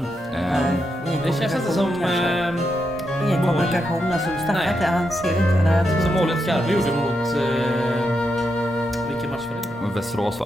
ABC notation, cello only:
X:1
M:3/4
L:1/8
Q:1/4=108
K:Bbm
V:1 name="Cello" clef=bass
B,,2 C,2 D,2 | C,2 B,,2 C,2 | D,2 B,,2 E,2 | F,,2 G,,2 E,,2 |
B,,6- | B,,6 |]